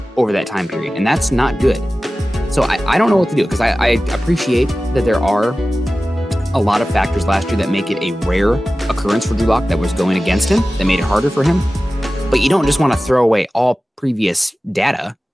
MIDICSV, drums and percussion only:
0, 0, Header, 1, 2, 480
1, 0, Start_track
1, 0, Key_signature, 3, "minor"
1, 0, Tempo, 588235
1, 948, Time_signature, 4, 2, 24, 8
1, 10706, End_track
2, 0, Start_track
2, 0, Title_t, "Drums"
2, 348, Note_on_c, 9, 37, 88
2, 429, Note_off_c, 9, 37, 0
2, 468, Note_on_c, 9, 38, 68
2, 550, Note_off_c, 9, 38, 0
2, 943, Note_on_c, 9, 82, 76
2, 948, Note_on_c, 9, 36, 119
2, 948, Note_on_c, 9, 42, 80
2, 1025, Note_off_c, 9, 82, 0
2, 1029, Note_off_c, 9, 36, 0
2, 1030, Note_off_c, 9, 42, 0
2, 1071, Note_on_c, 9, 82, 47
2, 1153, Note_off_c, 9, 82, 0
2, 1306, Note_on_c, 9, 82, 70
2, 1307, Note_on_c, 9, 36, 94
2, 1388, Note_off_c, 9, 36, 0
2, 1388, Note_off_c, 9, 82, 0
2, 1429, Note_on_c, 9, 42, 72
2, 1431, Note_on_c, 9, 82, 67
2, 1510, Note_off_c, 9, 42, 0
2, 1513, Note_off_c, 9, 82, 0
2, 1547, Note_on_c, 9, 82, 56
2, 1629, Note_off_c, 9, 82, 0
2, 1664, Note_on_c, 9, 39, 89
2, 1667, Note_on_c, 9, 38, 106
2, 1746, Note_off_c, 9, 39, 0
2, 1749, Note_off_c, 9, 38, 0
2, 1787, Note_on_c, 9, 36, 106
2, 1789, Note_on_c, 9, 82, 75
2, 1868, Note_off_c, 9, 36, 0
2, 1871, Note_off_c, 9, 82, 0
2, 1908, Note_on_c, 9, 36, 85
2, 1908, Note_on_c, 9, 42, 68
2, 1910, Note_on_c, 9, 82, 72
2, 1989, Note_off_c, 9, 42, 0
2, 1990, Note_off_c, 9, 36, 0
2, 1991, Note_off_c, 9, 82, 0
2, 2030, Note_on_c, 9, 82, 50
2, 2112, Note_off_c, 9, 82, 0
2, 2144, Note_on_c, 9, 39, 89
2, 2147, Note_on_c, 9, 38, 116
2, 2147, Note_on_c, 9, 82, 62
2, 2226, Note_off_c, 9, 39, 0
2, 2228, Note_off_c, 9, 82, 0
2, 2229, Note_off_c, 9, 38, 0
2, 2270, Note_on_c, 9, 82, 72
2, 2352, Note_off_c, 9, 82, 0
2, 2388, Note_on_c, 9, 42, 75
2, 2390, Note_on_c, 9, 82, 71
2, 2469, Note_off_c, 9, 42, 0
2, 2472, Note_off_c, 9, 82, 0
2, 2509, Note_on_c, 9, 82, 52
2, 2590, Note_off_c, 9, 82, 0
2, 2750, Note_on_c, 9, 82, 64
2, 2832, Note_off_c, 9, 82, 0
2, 2864, Note_on_c, 9, 82, 76
2, 2868, Note_on_c, 9, 36, 118
2, 2868, Note_on_c, 9, 42, 79
2, 2946, Note_off_c, 9, 82, 0
2, 2949, Note_off_c, 9, 36, 0
2, 2950, Note_off_c, 9, 42, 0
2, 2993, Note_on_c, 9, 82, 50
2, 3074, Note_off_c, 9, 82, 0
2, 3227, Note_on_c, 9, 36, 91
2, 3228, Note_on_c, 9, 82, 69
2, 3309, Note_off_c, 9, 36, 0
2, 3309, Note_off_c, 9, 82, 0
2, 3344, Note_on_c, 9, 39, 88
2, 3347, Note_on_c, 9, 38, 112
2, 3348, Note_on_c, 9, 42, 71
2, 3353, Note_on_c, 9, 82, 68
2, 3425, Note_off_c, 9, 39, 0
2, 3428, Note_off_c, 9, 38, 0
2, 3430, Note_off_c, 9, 42, 0
2, 3435, Note_off_c, 9, 82, 0
2, 3469, Note_on_c, 9, 82, 57
2, 3550, Note_off_c, 9, 82, 0
2, 3585, Note_on_c, 9, 39, 91
2, 3588, Note_on_c, 9, 38, 111
2, 3666, Note_off_c, 9, 39, 0
2, 3669, Note_off_c, 9, 38, 0
2, 3707, Note_on_c, 9, 36, 99
2, 3709, Note_on_c, 9, 82, 77
2, 3789, Note_off_c, 9, 36, 0
2, 3791, Note_off_c, 9, 82, 0
2, 3828, Note_on_c, 9, 36, 87
2, 3828, Note_on_c, 9, 42, 69
2, 3831, Note_on_c, 9, 82, 74
2, 3909, Note_off_c, 9, 42, 0
2, 3910, Note_off_c, 9, 36, 0
2, 3912, Note_off_c, 9, 82, 0
2, 3952, Note_on_c, 9, 82, 53
2, 4033, Note_off_c, 9, 82, 0
2, 4068, Note_on_c, 9, 82, 65
2, 4149, Note_off_c, 9, 82, 0
2, 4190, Note_on_c, 9, 82, 77
2, 4272, Note_off_c, 9, 82, 0
2, 4307, Note_on_c, 9, 42, 79
2, 4310, Note_on_c, 9, 82, 73
2, 4389, Note_off_c, 9, 42, 0
2, 4391, Note_off_c, 9, 82, 0
2, 4428, Note_on_c, 9, 82, 55
2, 4509, Note_off_c, 9, 82, 0
2, 4669, Note_on_c, 9, 82, 64
2, 4750, Note_off_c, 9, 82, 0
2, 4783, Note_on_c, 9, 82, 74
2, 4788, Note_on_c, 9, 36, 116
2, 4788, Note_on_c, 9, 42, 77
2, 4865, Note_off_c, 9, 82, 0
2, 4869, Note_off_c, 9, 36, 0
2, 4869, Note_off_c, 9, 42, 0
2, 4911, Note_on_c, 9, 82, 51
2, 4993, Note_off_c, 9, 82, 0
2, 5146, Note_on_c, 9, 82, 68
2, 5147, Note_on_c, 9, 36, 88
2, 5227, Note_off_c, 9, 82, 0
2, 5229, Note_off_c, 9, 36, 0
2, 5268, Note_on_c, 9, 42, 70
2, 5270, Note_on_c, 9, 82, 67
2, 5350, Note_off_c, 9, 42, 0
2, 5352, Note_off_c, 9, 82, 0
2, 5387, Note_on_c, 9, 82, 57
2, 5469, Note_off_c, 9, 82, 0
2, 5504, Note_on_c, 9, 39, 88
2, 5507, Note_on_c, 9, 38, 113
2, 5586, Note_off_c, 9, 39, 0
2, 5589, Note_off_c, 9, 38, 0
2, 5627, Note_on_c, 9, 36, 99
2, 5628, Note_on_c, 9, 82, 78
2, 5709, Note_off_c, 9, 36, 0
2, 5710, Note_off_c, 9, 82, 0
2, 5748, Note_on_c, 9, 36, 84
2, 5748, Note_on_c, 9, 42, 71
2, 5750, Note_on_c, 9, 82, 74
2, 5830, Note_off_c, 9, 36, 0
2, 5830, Note_off_c, 9, 42, 0
2, 5831, Note_off_c, 9, 82, 0
2, 5871, Note_on_c, 9, 82, 51
2, 5952, Note_off_c, 9, 82, 0
2, 5984, Note_on_c, 9, 39, 88
2, 5986, Note_on_c, 9, 82, 64
2, 5987, Note_on_c, 9, 38, 113
2, 6066, Note_off_c, 9, 39, 0
2, 6068, Note_off_c, 9, 82, 0
2, 6069, Note_off_c, 9, 38, 0
2, 6110, Note_on_c, 9, 82, 76
2, 6191, Note_off_c, 9, 82, 0
2, 6228, Note_on_c, 9, 42, 83
2, 6230, Note_on_c, 9, 82, 73
2, 6310, Note_off_c, 9, 42, 0
2, 6311, Note_off_c, 9, 82, 0
2, 6350, Note_on_c, 9, 82, 56
2, 6431, Note_off_c, 9, 82, 0
2, 6592, Note_on_c, 9, 82, 65
2, 6673, Note_off_c, 9, 82, 0
2, 6705, Note_on_c, 9, 82, 82
2, 6708, Note_on_c, 9, 36, 120
2, 6709, Note_on_c, 9, 42, 78
2, 6786, Note_off_c, 9, 82, 0
2, 6790, Note_off_c, 9, 36, 0
2, 6790, Note_off_c, 9, 42, 0
2, 6833, Note_on_c, 9, 82, 51
2, 6915, Note_off_c, 9, 82, 0
2, 7068, Note_on_c, 9, 36, 90
2, 7068, Note_on_c, 9, 82, 69
2, 7149, Note_off_c, 9, 36, 0
2, 7150, Note_off_c, 9, 82, 0
2, 7185, Note_on_c, 9, 39, 91
2, 7188, Note_on_c, 9, 38, 114
2, 7189, Note_on_c, 9, 42, 75
2, 7192, Note_on_c, 9, 82, 70
2, 7266, Note_off_c, 9, 39, 0
2, 7269, Note_off_c, 9, 38, 0
2, 7271, Note_off_c, 9, 42, 0
2, 7273, Note_off_c, 9, 82, 0
2, 7308, Note_on_c, 9, 82, 53
2, 7389, Note_off_c, 9, 82, 0
2, 7425, Note_on_c, 9, 39, 90
2, 7428, Note_on_c, 9, 38, 113
2, 7507, Note_off_c, 9, 39, 0
2, 7510, Note_off_c, 9, 38, 0
2, 7548, Note_on_c, 9, 36, 106
2, 7550, Note_on_c, 9, 82, 79
2, 7629, Note_off_c, 9, 36, 0
2, 7631, Note_off_c, 9, 82, 0
2, 7668, Note_on_c, 9, 42, 72
2, 7669, Note_on_c, 9, 36, 87
2, 7670, Note_on_c, 9, 82, 73
2, 7750, Note_off_c, 9, 36, 0
2, 7750, Note_off_c, 9, 42, 0
2, 7752, Note_off_c, 9, 82, 0
2, 7791, Note_on_c, 9, 82, 53
2, 7873, Note_off_c, 9, 82, 0
2, 7907, Note_on_c, 9, 82, 65
2, 7909, Note_on_c, 9, 36, 92
2, 7989, Note_off_c, 9, 82, 0
2, 7991, Note_off_c, 9, 36, 0
2, 8028, Note_on_c, 9, 37, 93
2, 8030, Note_on_c, 9, 82, 79
2, 8110, Note_off_c, 9, 37, 0
2, 8112, Note_off_c, 9, 82, 0
2, 8149, Note_on_c, 9, 38, 70
2, 8149, Note_on_c, 9, 42, 81
2, 8151, Note_on_c, 9, 82, 74
2, 8230, Note_off_c, 9, 42, 0
2, 8231, Note_off_c, 9, 38, 0
2, 8232, Note_off_c, 9, 82, 0
2, 8270, Note_on_c, 9, 82, 55
2, 8351, Note_off_c, 9, 82, 0
2, 8388, Note_on_c, 9, 82, 51
2, 8470, Note_off_c, 9, 82, 0
2, 8511, Note_on_c, 9, 82, 67
2, 8592, Note_off_c, 9, 82, 0
2, 8624, Note_on_c, 9, 82, 82
2, 8629, Note_on_c, 9, 36, 125
2, 8629, Note_on_c, 9, 42, 79
2, 8706, Note_off_c, 9, 82, 0
2, 8710, Note_off_c, 9, 36, 0
2, 8711, Note_off_c, 9, 42, 0
2, 8752, Note_on_c, 9, 82, 53
2, 8834, Note_off_c, 9, 82, 0
2, 8987, Note_on_c, 9, 82, 67
2, 8988, Note_on_c, 9, 36, 88
2, 9069, Note_off_c, 9, 36, 0
2, 9069, Note_off_c, 9, 82, 0
2, 9110, Note_on_c, 9, 42, 77
2, 9112, Note_on_c, 9, 82, 69
2, 9191, Note_off_c, 9, 42, 0
2, 9193, Note_off_c, 9, 82, 0
2, 9229, Note_on_c, 9, 82, 58
2, 9310, Note_off_c, 9, 82, 0
2, 9345, Note_on_c, 9, 39, 89
2, 9348, Note_on_c, 9, 38, 113
2, 9427, Note_off_c, 9, 39, 0
2, 9430, Note_off_c, 9, 38, 0
2, 9468, Note_on_c, 9, 36, 108
2, 9470, Note_on_c, 9, 82, 75
2, 9549, Note_off_c, 9, 36, 0
2, 9551, Note_off_c, 9, 82, 0
2, 9588, Note_on_c, 9, 42, 71
2, 9589, Note_on_c, 9, 36, 90
2, 9591, Note_on_c, 9, 82, 75
2, 9670, Note_off_c, 9, 42, 0
2, 9671, Note_off_c, 9, 36, 0
2, 9673, Note_off_c, 9, 82, 0
2, 9711, Note_on_c, 9, 82, 52
2, 9793, Note_off_c, 9, 82, 0
2, 9825, Note_on_c, 9, 39, 91
2, 9828, Note_on_c, 9, 38, 111
2, 9906, Note_off_c, 9, 39, 0
2, 9909, Note_off_c, 9, 38, 0
2, 9949, Note_on_c, 9, 82, 76
2, 10031, Note_off_c, 9, 82, 0
2, 10068, Note_on_c, 9, 42, 82
2, 10070, Note_on_c, 9, 82, 79
2, 10149, Note_off_c, 9, 42, 0
2, 10151, Note_off_c, 9, 82, 0
2, 10189, Note_on_c, 9, 82, 58
2, 10271, Note_off_c, 9, 82, 0
2, 10430, Note_on_c, 9, 82, 67
2, 10512, Note_off_c, 9, 82, 0
2, 10544, Note_on_c, 9, 82, 78
2, 10549, Note_on_c, 9, 36, 120
2, 10549, Note_on_c, 9, 42, 79
2, 10625, Note_off_c, 9, 82, 0
2, 10630, Note_off_c, 9, 36, 0
2, 10631, Note_off_c, 9, 42, 0
2, 10672, Note_on_c, 9, 82, 51
2, 10706, Note_off_c, 9, 82, 0
2, 10706, End_track
0, 0, End_of_file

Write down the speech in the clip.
over that time period. And that's not good. So I, I don't know what to do because I, I appreciate that there are a lot of factors last year that make it a rare occurrence for Drew Lock that was going against him, that made it harder for him. But you don't just want to throw away all previous data